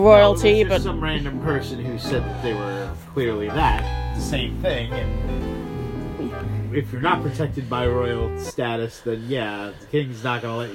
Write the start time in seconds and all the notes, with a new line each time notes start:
0.02 A1
0.39 A4 B4 C5 G5
0.74 E1 E3 A3 B3 C4 G4
1.32 E3 G#3 B3 D4 G4, muted upright bass stroke
1.45 E1 G#4 D5 E5 G5
1.83 D4 G#4 B4 E5
2.00 E3 G#3 B3 G#4 D5 E5 G#5
2.04 D4 G4 B4 F5
2.16 B1 D4 G#4 B4 G5
2.42 D4 B4 G5 G#5
2.78 D4 G4 B4 F5
2.87 E2
3.25 D4 G#4 B4 E5
3.46 D4 G4 G#4 B4 D5 E5 F5 G5
3.58 B1 D4 G#4 B4 G5
3.83 D4 B4 G5 G#5
4.17 E3 A3 B3 C4 D4 G4 G#4 B4 G5
4.30 A1
4.69 G3 C4 E4 B4
4.89 G3 E4 A4 B4 C5 G5
5.02 E1
5.23 E3 G3 A3 B3 C4 E4 G4 B4
5.37 D2 G3 C4 E4 A4
5.62 D3 B3 G4 G#4
5.72 E1
5.95 E3 G#3 B3 D4 G4
6.08 D#2
6.31 G#4 D5 E5 G5
6.43 G#1
7.01 E3 A3 B3 C4 E4, muted upright bass stroke
7.14 A1 C3 A3 B3 G4
7.49 E2
7.74 A4
7.84 F2 G4
8.20 E2
8.43 D3 F3 C4 F4 B4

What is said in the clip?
it was royalty, but some random person who said that they were clearly that the same thing, and if you're not protected by royal status, then yeah, the king's not going to let